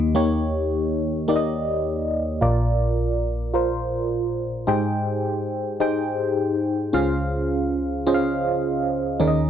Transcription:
Already playing: D#2 D#3 A#3 D#4 G4 D#5
0.15 A#3 D#4 G4 C#5
1.28 A#3 D#4 G4 D5
1.36 D#5
2.41 A#1 A#2 F4 A#4 D5
3.54 F4 A#4 C5
4.67 G#2 D#4 G4 G#4 C5 G5
5.80 D#4 G4 G#4 C5 G5
6.93 C#2 C#3 C#4 F4 G#4 C5 F5
8.07 C#4 F4 G#4 C5 D#5
8.14 F5
9.20 D#2 D#3 C#4 D#4 G#4 A#4 D5
9.28 D#5

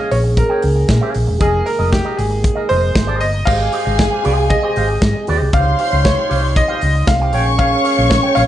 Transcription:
Already playing: C#3 A#3 G#4 D#5
0.00 F5
0.11 A#1 C#5, muted clean electric guitar stroke, open hi-hat
0.24 muted clean electric guitar stroke
0.37 A#4, muted clean electric guitar stroke, kick, closed hi-hat
0.49 G#4 C#5 G5
0.62 C#2, muted clean electric guitar stroke, open hi-hat
0.76 muted clean electric guitar stroke
0.88 A#2, muted clean electric guitar stroke, kick, snare, closed hi-hat
1.01 G#4 C#5 F5
1.14 A#1, muted clean electric guitar stroke, open hi-hat
1.27 E1, muted clean electric guitar stroke
1.39 F1 D#3 G#3 G#4 A#4 D#5, kick, closed hi-hat
1.66 A#4, muted clean electric guitar stroke, open hi-hat
1.79 F1 G#4 A#4 D#5
1.92 G4, muted clean electric guitar stroke, kick, snare, closed hi-hat
2.05 G#4 A#4 D#5
2.17 G#1 G#4, muted clean electric guitar stroke, open hi-hat
2.30 muted clean electric guitar stroke
2.42 muted clean electric guitar stroke, kick, closed hi-hat
2.55 G#4 A#4 D#5
2.69 F1 G#4 A#4 C5 D#5, open hi-hat
2.82 muted clean electric guitar stroke
2.95 G#1, muted clean electric guitar stroke, kick, snare, closed hi-hat
3.07 G#4 A#4 D#5
3.20 G1 D#5, muted clean electric guitar stroke, open hi-hat
3.33 muted clean electric guitar stroke
3.45 G#1 C3 G#3 G4 G#4 C5 D#5 F5 G#5, kick, crash
3.60 muted clean electric guitar stroke
3.72 G4 C5 D#5, open hi-hat
3.85 G#1 G4 C5 D#5
3.98 muted clean electric guitar stroke, kick, snare, closed hi-hat
4.11 G4 C5 F5
4.24 C2 G4 C5 D#5, open hi-hat
4.37 muted clean electric guitar stroke
4.50 D#5, muted clean electric guitar stroke, kick, closed hi-hat
4.62 G4 C5 D#5
4.76 G#1 G4 C5 F5, open hi-hat
4.89 muted clean electric guitar stroke
5.02 G#2, kick, snare, closed hi-hat
5.15 muted clean electric guitar stroke
5.27 D#2 G4 C5 D#5, open hi-hat
5.41 C2, muted clean electric guitar stroke
5.53 C#2 F3 G3 D#4 G4 C5 C#5 F5 C6, kick, closed hi-hat
5.66 muted clean electric guitar stroke
5.79 G4 C5 F5, open hi-hat
5.92 C#2 G4 C5 F5
6.05 C#5, kick, snare, closed hi-hat
6.17 G4 C5 F5
6.29 C2 G4 C5 F5, open hi-hat
6.43 muted clean electric guitar stroke
6.56 D#5, muted clean electric guitar stroke, kick, closed hi-hat
6.68 G4 C5 F5
6.81 C#2, muted clean electric guitar stroke, open hi-hat
6.95 muted clean electric guitar stroke
7.07 C2 F5, muted clean electric guitar stroke, kick, snare, closed hi-hat
7.21 G4 C5 G5
7.33 A#1 A#2 G#3 C#4 G#4 C#5 G5 C#6, open hi-hat
7.46 muted clean electric guitar stroke
7.58 G#4 C#5 F5, kick, closed hi-hat
7.72 muted clean electric guitar stroke
7.84 G#4 C#5 F5, open hi-hat
7.97 A#1 G#4 C#5 F5
8.10 C#5, muted clean electric guitar stroke, kick, snare, closed hi-hat
8.23 G#4 C#5 G5
8.35 A#1 G#4 C#5 F5, open hi-hat

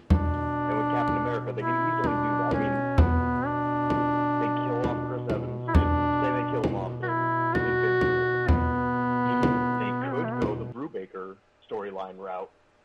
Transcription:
0.10 B2 D4, frame drum
1.08 frame drum
1.58 E4
2.04 D4, frame drum
2.51 C#4, frame drum
2.98 B3, frame drum
3.46 D4
3.90 frame drum
4.84 frame drum
5.30 frame drum
5.68 E4
5.74 D4, frame drum
6.64 frame drum
7.03 F#4
7.08 E4
7.54 F#4, frame drum
8.01 frame drum
8.48 B3, frame drum
9.43 frame drum
10.04 C#4
10.13 B3
10.24 A3
10.33 B3
10.42 frame drum

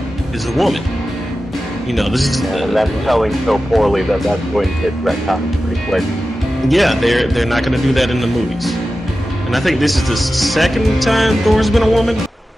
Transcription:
Already playing: C2 C3 E3
0.18 C2 C3 E3, kick, open hi-hat
0.40 C2 C3 E3 G3
0.63 A1 C3 E3, snare, open hi-hat
0.85 A#1 A#2 D3 A#3, kick
1.07 A#1 A#2 D3 A#3, open hi-hat
1.29 A#1 A#2 D3
1.52 A#1 A#2 D3 A#3, snare, open hi-hat
1.75 A#1 A#2 D3
1.97 A#1 A#2 D3, kick, open hi-hat
2.19 A#1 A#2 D3 A#3, kick
2.41 D2 A#2 D3, snare, open hi-hat
2.64 A#1 A#2 D3
2.85 C2 C3 E3 G3, kick, open hi-hat
3.07 C2 C3 E3
3.29 C2 C3 E3 G3, snare, open hi-hat
3.53 C2 C3 E3
3.74 C2 C3 E3, kick, open hi-hat
3.96 C2 C3 E3 G3
4.19 F2 C3 E3, snare, open hi-hat
4.41 D2 C3 E3
4.63 D#2 D#3 A#3 D#4, kick, open hi-hat
4.86 D#2 D#3 A#3
5.08 D#2 D#3 A#3 D#4, snare, open hi-hat
5.30 D#2 D#3 A#3
5.53 D#2 D#3 A#3, kick, open hi-hat
5.75 D#2 D#3 A#3 D#4, kick
5.97 G2 D#3 A#3, snare, open hi-hat
6.19 D2 D#3 A#3
6.41 C2 C3 E3 G3 E5, kick, open hi-hat
6.63 C2 C3 E3 C5
6.85 C2 C3 E3 G3 E5, snare, open hi-hat
7.07 C2 C3 E3 C5
7.30 C2 C3 E3 E5, kick, open hi-hat
7.51 C2 C3 E3 G3 C5
7.74 C2 C3 E3 A#4, snare, open hi-hat
7.96 A#1 A#2 F3 A#3, kick
8.18 A#1 A#2 F3 A#3, open hi-hat
8.32 snare
8.40 A#1 A#2 F3
8.63 A#1 A#2 F3 A#3, snare, open hi-hat
8.85 A#1 A#2 F3
9.07 G1 G2 D3 F3, kick, open hi-hat
9.29 G1 G2 D3 F3, kick
9.52 C2 G2 D3, snare, open hi-hat
9.74 G1 G2 D3
9.95 C2 C3 E4 G4 C5 E5, kick, crash
10.19 C2 C3, kick, ride
10.40 A#1 A#2 E4 G4 C5 E5, snare, ride
10.63 C2 C3, kick, ride
10.74 C2 C3
10.85 C2 C3 E4 G4 C5 E5, kick, ride
11.08 ride
11.18 C2 C3
11.29 F#2 F#3 E4 G4 C5 G5, snare, ride
11.51 C2 C3, kick, ride
11.62 C2 C3
11.73 C2 C3 E4 G4 C5 E5, kick, ride
11.83 C2 C3
11.96 ride
12.16 A#1 A#2 E4 G4 C5 D5, ride
12.20 snare

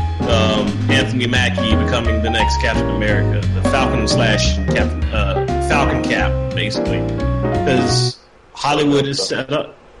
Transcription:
Already playing: E2 G#5
0.20 D3 F#3 G#3 C#4, snare
0.31 F#2, ride
0.44 snare
0.54 muted upright bass stroke, snare
0.66 G#2, hi-hat pedal, ride
0.79 snare
0.89 D#3 G#3 B3 D#4, snare, ride
1.01 A2, ride
1.36 F#2, hi-hat pedal, ride
1.58 C#5, snare, ride
1.70 E2 D#3 G#3 B3 C#4, ride
2.05 D#2 D#5, ride
2.27 G5
2.39 C#2 A#5, hi-hat pedal, ride
2.62 ride
2.74 A#1 E3 G3 A#3 C#4, ride
3.08 G#1 F#3 G#3 B3 D#4, ride
3.42 F#1, hi-hat pedal, ride
3.65 C#5, snare, ride
3.76 C#2 F#3 G#3 B3 D#4
4.10 B1 D#3 G3 A3 D4 D5, ride
4.33 D#5
4.45 D2, hi-hat pedal, high tom
4.57 high tom
4.68 F3 G3 A#3 C4, mid tom
4.78 D#2, snare
5.02 kick, crash
5.14 C2
5.36 G4
5.48 C#2 F4, snare, hi-hat pedal, ride
5.70 D#3 F3 A#3 C4 D#4, kick, ride
5.82 D#2 D#4
6.05 snare
6.16 C2 C4, ride
6.51 A#1, ride
6.74 E3 G3 A#3 D4, muted upright bass stroke
6.85 A1, hi-hat pedal, ride
7.09 ride
7.18 B1 C#4, ride
7.43 F#3 G#3 C#4 D#4
7.52 F#2 F4, hi-hat pedal, ride
7.77 F#3 G#3 C#4 D#4 F4, ride
7.87 B2 F#4, ride

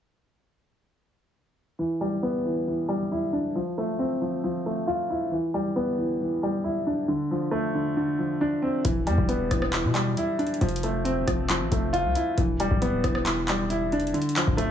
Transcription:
1.79 E3
2.01 G3
2.23 B3
2.45 E3
2.67 E3
2.88 G3
3.12 E4
3.33 D4
3.55 F3
3.78 A3
3.99 C4
4.21 F3
4.44 F3
4.66 A3
4.87 F4
5.10 E4
5.31 E3
5.54 G3
5.76 B3
5.98 E3
6.21 E3
6.43 G3
6.64 E4
6.87 D4
7.08 D3
7.31 F3
7.51 A3
7.74 D3
7.97 D3
8.19 F3
8.41 D4
8.62 C4
8.85 E1 E3, kick, closed hi-hat
9.07 E2 G3, closed hi-hat
9.18 E1, kick
9.29 B3, closed hi-hat
9.51 E1 E3, kick, cross-stick, closed hi-hat
9.62 cross-stick
9.73 E3, clap, closed hi-hat
9.84 B2
9.94 G3, clap, closed hi-hat
10.17 E4, closed hi-hat
10.39 D4, closed hi-hat
10.47 closed hi-hat
10.54 closed hi-hat
10.61 F1 F3, closed hi-hat
10.69 closed hi-hat
10.76 closed hi-hat
10.83 A3, closed hi-hat
11.05 C4, closed hi-hat
11.27 F1 F3, kick, cross-stick, closed hi-hat
11.50 F3, clap, closed hi-hat
11.60 A1
11.72 F1 A3, kick, closed hi-hat
11.93 F4, closed hi-hat
12.05 C2
12.15 E4, closed hi-hat
12.37 E1 E3, kick, closed hi-hat
12.60 G3, closed hi-hat
12.71 D1, kick
12.82 B3, closed hi-hat
13.04 E1 E3, kick, cross-stick, closed hi-hat
13.15 cross-stick
13.26 E3, clap, closed hi-hat
13.48 G3, clap, closed hi-hat
13.70 E4, closed hi-hat
13.92 F1 D4, closed hi-hat
14.00 closed hi-hat
14.07 closed hi-hat
14.14 D3, closed hi-hat
14.22 closed hi-hat
14.29 closed hi-hat
14.36 F3, clap, closed hi-hat
14.47 D1, kick
14.57 A3, closed hi-hat

